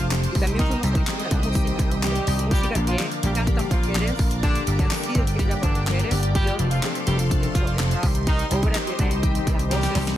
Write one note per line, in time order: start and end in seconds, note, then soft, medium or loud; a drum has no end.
0.00 0.25 F1 medium
0.00 2.47 C5 medium
0.00 0.34 F5 medium
0.00 0.34 A5 medium
0.00 0.31 D6 medium
0.11 0.29 F3 medium
0.11 0.29 A3 medium
0.11 0.29 C4 medium
0.11 0.29 D4 medium
0.11 0.29 G4 medium
0.11 snare loud
0.11 clap loud
0.11 closed hi-hat loud
0.24 closed hi-hat medium
0.35 0.73 C2 medium
0.35 0.73 D#3 medium
0.35 0.74 G3 medium
0.35 0.74 C4 medium
0.35 0.74 D#4 medium
0.35 0.74 G4 loud
0.35 2.49 D#5 medium
0.35 2.49 G5 medium
0.35 2.49 D#6 medium
0.35 kick loud
0.35 open hi-hat medium
0.47 closed hi-hat medium
0.59 0.78 D#3 loud
0.59 0.78 D#4 loud
0.59 kick loud
0.59 closed hi-hat medium
0.71 closed hi-hat medium
0.83 1.02 C2 loud
0.83 1.01 D#3 medium
0.83 1.01 G3 medium
0.83 1.01 C4 medium
0.83 1.01 D#4 medium
0.83 1.01 G4 medium
0.83 closed hi-hat medium
0.95 1.14 D#3 medium
0.95 1.14 D#4 medium
0.95 kick loud
0.95 closed hi-hat medium
1.07 1.25 D#3 medium
1.07 1.25 G3 medium
1.07 1.25 C4 medium
1.07 1.25 D#4 medium
1.07 1.25 G4 medium
1.07 snare medium
1.07 clap loud
1.07 closed hi-hat medium
1.19 closed hi-hat medium
1.31 1.69 C2 loud
1.31 1.40 D3 medium
1.31 1.49 D#3 medium
1.31 1.49 G3 medium
1.31 1.49 C4 medium
1.31 1.40 D4 medium
1.31 1.49 D#4 medium
1.31 1.49 G4 medium
1.31 kick loud
1.31 closed hi-hat medium
1.43 closed hi-hat medium
1.55 1.73 D#3 loud
1.55 1.73 G3 loud
1.55 1.73 C4 loud
1.55 1.73 D#4 loud
1.55 1.73 G4 loud
1.55 kick medium
1.55 closed hi-hat medium
1.67 closed hi-hat medium
1.79 2.17 C2 medium
1.79 1.97 D#3 medium
1.79 1.97 G3 medium
1.79 1.97 C4 medium
1.79 1.97 D#4 medium
1.79 1.97 G4 loud
1.79 kick loud
1.79 closed hi-hat medium
1.91 closed hi-hat soft
2.03 2.21 D#3 medium
2.03 2.21 G3 medium
2.03 2.37 G3 medium
2.03 2.21 C4 medium
2.03 2.21 D#4 medium
2.03 2.37 G4 medium
2.03 2.21 G4 medium
2.03 snare loud
2.03 clap loud
2.03 closed hi-hat loud
2.16 closed hi-hat medium
2.27 2.65 C2 loud
2.27 2.45 D#3 medium
2.27 2.45 G3 medium
2.27 2.45 C4 medium
2.27 2.45 D#4 medium
2.27 2.45 G4 medium
2.27 open hi-hat medium
2.39 closed hi-hat medium
2.51 2.69 D3 loud
2.51 2.69 F3 medium
2.51 2.70 G3 loud
2.51 2.69 A#3 loud
2.51 2.69 D4 medium
2.51 2.69 F4 loud
2.51 2.70 G4 loud
2.51 6.31 A#4 medium
2.51 7.99 D5 medium
2.51 4.41 F5 medium
2.51 6.31 D6 medium
2.51 kick loud
2.51 closed hi-hat medium
2.63 closed hi-hat medium
2.75 2.94 A#1 loud
2.75 2.93 D3 medium
2.75 2.93 F3 medium
2.75 2.93 A#3 medium
2.75 2.93 D4 medium
2.75 2.93 F4 medium
2.75 closed hi-hat medium
2.87 3.06 F3 medium
2.87 3.06 F4 medium
2.87 closed hi-hat medium
2.99 3.17 D3 medium
2.99 3.17 F3 medium
2.99 3.17 A#3 medium
2.99 3.17 D4 medium
2.99 3.17 F4 medium
2.99 snare medium
2.99 clap loud
2.99 closed hi-hat medium
3.12 closed hi-hat medium
3.23 3.61 A#1 loud
3.23 3.41 D3 medium
3.23 3.41 F3 medium
3.23 3.33 G3 medium
3.23 3.41 A#3 medium
3.23 3.41 D4 medium
3.23 3.33 G4 medium
3.23 3.41 G4 medium
3.23 closed hi-hat medium
3.35 closed hi-hat medium
3.47 3.65 D3 loud
3.47 3.65 F3 loud
3.47 3.65 A#3 loud
3.47 3.65 D4 loud
3.47 3.65 G4 loud
3.47 kick medium
3.47 closed hi-hat medium
3.59 closed hi-hat medium
3.71 4.09 A#1 medium
3.71 3.89 D3 medium
3.71 3.89 F3 medium
3.71 3.90 F3 medium
3.71 3.89 A#3 medium
3.71 3.89 D4 medium
3.71 3.90 F4 medium
3.71 3.89 F4 medium
3.71 kick loud
3.71 closed hi-hat medium
3.83 closed hi-hat soft
3.95 4.13 D3 medium
3.95 4.13 F3 medium
3.95 4.13 A#3 medium
3.95 4.13 D4 medium
3.95 4.13 F4 medium
3.95 snare medium
3.95 clap loud
3.95 closed hi-hat loud
4.07 closed hi-hat medium
4.19 4.57 A#1 loud
4.19 4.37 D3 medium
4.19 4.37 F3 medium
4.19 4.37 A#3 medium
4.19 4.37 D4 medium
4.19 4.37 F4 loud
4.19 kick loud
4.19 open hi-hat medium
4.31 closed hi-hat medium
4.43 4.61 D3 loud
4.43 4.62 D3 loud
4.43 4.61 G3 medium
4.43 4.61 A#3 medium
4.43 4.61 D4 medium
4.43 4.62 D4 loud
4.43 4.61 G4 loud
4.43 6.33 G5 medium
4.43 kick loud
4.43 closed hi-hat medium
4.55 closed hi-hat medium
4.67 4.86 G1 loud
4.67 4.85 D3 medium
4.67 4.85 G3 medium
4.67 4.85 A#3 medium
4.67 4.85 D4 medium
4.67 4.85 G4 medium
4.67 closed hi-hat medium
4.79 4.98 D3 medium
4.79 4.98 D4 medium
4.79 kick medium
4.79 closed hi-hat medium
4.91 5.09 D3 medium
4.91 5.09 G3 medium
4.91 5.09 A#3 medium
4.91 5.09 D4 medium
4.91 5.09 G4 medium
4.91 snare medium
4.91 clap loud
4.91 closed hi-hat medium
5.03 closed hi-hat medium
5.15 5.53 G1 loud
5.15 5.24 C3 medium
5.15 5.33 D3 medium
5.15 5.33 G3 medium
5.15 5.33 A#3 medium
5.15 5.24 C4 medium
5.15 5.33 D4 medium
5.15 5.33 G4 medium
5.15 kick loud
5.15 closed hi-hat medium
5.27 closed hi-hat medium
5.39 5.57 D3 loud
5.39 5.57 G3 loud
5.39 5.57 A#3 loud
5.39 5.57 D4 loud
5.39 5.57 G4 loud
5.39 kick loud
5.39 closed hi-hat medium
5.51 closed hi-hat medium
5.63 6.01 G1 medium
5.63 5.81 D3 medium
5.63 5.82 D3 medium
5.63 5.81 G3 medium
5.63 5.81 A#3 medium
5.63 5.82 D4 medium
5.63 5.81 D4 medium
5.63 5.81 G4 medium
5.63 kick medium
5.63 closed hi-hat medium
5.75 closed hi-hat soft
5.87 6.05 D3 medium
5.87 6.05 G3 medium
5.87 6.05 A#3 medium
5.87 6.05 D4 medium
5.87 6.05 G4 medium
5.87 snare loud
5.87 clap loud
5.87 closed hi-hat loud
5.99 closed hi-hat medium
6.11 6.49 G1 loud
6.11 6.29 D3 medium
6.11 6.29 G3 medium
6.11 6.29 A#3 medium
6.11 6.29 D4 medium
6.11 6.29 G4 loud
6.11 open hi-hat medium
6.23 closed hi-hat medium
6.35 6.53 F3 loud
6.35 6.54 G3 medium
6.35 6.53 A3 medium
6.35 6.53 C4 loud
6.35 6.53 D4 loud
6.35 6.53 F4 loud
6.35 6.54 G4 loud
6.35 8.01 A4 medium
6.35 8.01 F5 medium
6.35 10.15 C6 medium
6.35 kick loud
6.35 closed hi-hat medium
6.47 closed hi-hat medium
6.59 6.78 F1 loud
6.59 6.77 F3 medium
6.59 6.77 A3 medium
6.59 6.77 C4 medium
6.59 6.77 D4 medium
6.59 6.77 F4 medium
6.59 closed hi-hat medium
6.71 6.90 F3 medium
6.71 6.90 F4 medium
6.71 closed hi-hat medium
6.83 7.01 F3 medium
6.83 7.01 A3 medium
6.83 7.01 C4 medium
6.83 7.01 D4 medium
6.83 7.01 G4 medium
6.83 snare medium
6.83 clap loud
6.83 closed hi-hat medium
6.95 closed hi-hat medium
7.07 7.45 F1 loud
7.07 7.25 F3 medium
7.07 7.16 G3 medium
7.07 7.25 A3 medium
7.07 7.25 C4 medium
7.07 7.25 D4 medium
7.07 7.25 F4 medium
7.07 7.16 G4 medium
7.07 closed hi-hat medium
7.19 closed hi-hat medium
7.31 7.49 F3 loud
7.31 7.49 A3 loud
7.31 7.49 C4 loud
7.31 7.49 D4 loud
7.31 7.49 F4 loud
7.31 kick medium
7.31 closed hi-hat loud
7.43 closed hi-hat medium
7.55 7.93 F1 medium
7.55 7.73 F3 medium
7.55 7.74 F3 medium
7.55 7.73 A3 medium
7.55 7.73 C4 medium
7.55 7.73 D4 medium
7.55 7.74 F4 medium
7.55 7.73 F4 medium
7.55 kick loud
7.55 closed hi-hat medium
7.67 closed hi-hat soft
7.79 7.97 F3 medium
7.79 7.97 A3 medium
7.79 7.97 C4 medium
7.79 7.97 D4 medium
7.79 7.97 F4 medium
7.79 snare medium
7.79 clap loud
7.79 closed hi-hat loud
7.91 closed hi-hat medium
8.03 8.41 C2 medium
8.03 8.41 D#3 loud
8.03 8.41 G3 medium
8.03 8.41 C4 medium
8.03 8.42 D#4 medium
8.03 8.42 G4 loud
8.03 10.16 G4 medium
8.03 10.16 C5 medium
8.03 10.16 D#5 medium
8.03 kick loud
8.03 open hi-hat medium
8.15 closed hi-hat medium
8.27 8.46 D#3 loud
8.27 8.46 D#4 loud
8.27 kick loud
8.27 closed hi-hat medium
8.39 closed hi-hat medium
8.51 8.70 C2 medium
8.51 8.69 D#3 medium
8.51 8.69 G3 medium
8.51 8.69 C4 medium
8.51 8.69 D#4 medium
8.51 8.69 G4 medium
8.51 closed hi-hat medium
8.63 8.82 D#3 medium
8.63 8.82 D#4 medium
8.63 kick medium
8.63 closed hi-hat medium
8.75 8.93 D#3 medium
8.75 8.93 G3 medium
8.75 8.93 C4 medium
8.75 8.93 D#4 medium
8.75 8.93 G4 medium
8.75 snare medium
8.75 clap loud
8.75 closed hi-hat medium
8.87 closed hi-hat medium
8.99 9.37 C2 loud
8.99 9.08 D3 medium
8.99 9.17 D#3 medium
8.99 9.17 G3 medium
8.99 9.17 C4 medium
8.99 9.08 D4 medium
8.99 9.17 D#4 medium
8.99 9.17 G4 medium
8.99 kick loud
8.99 closed hi-hat medium
9.11 closed hi-hat medium
9.23 9.41 D#3 loud
9.23 9.41 G3 loud
9.23 9.41 C4 loud
9.23 9.41 D#4 loud
9.23 9.41 G4 loud
9.23 kick medium
9.23 closed hi-hat medium
9.35 closed hi-hat medium
9.47 9.85 C2 medium
9.47 9.65 D#3 loud
9.47 9.65 G3 medium
9.47 9.65 C4 medium
9.47 9.65 D#4 medium
9.47 9.65 G4 loud
9.47 kick loud
9.47 closed hi-hat medium
9.59 closed hi-hat soft
9.71 9.89 D#3 medium
9.71 9.89 G3 medium
9.71 10.05 G3 medium
9.71 9.89 C4 medium
9.71 9.89 D#4 medium
9.71 10.05 G4 medium
9.71 9.89 A#4 medium
9.71 snare medium
9.71 closed hi-hat loud
9.83 snare medium
9.83 closed hi-hat medium
9.95 10.14 C2 medium
9.95 10.13 D#3 medium
9.95 10.13 G3 medium
9.95 10.13 C4 medium
9.95 10.13 D#4 medium
9.95 10.13 G4 medium
9.95 snare loud
9.95 open hi-hat medium
10.07 snare loud
10.07 closed hi-hat medium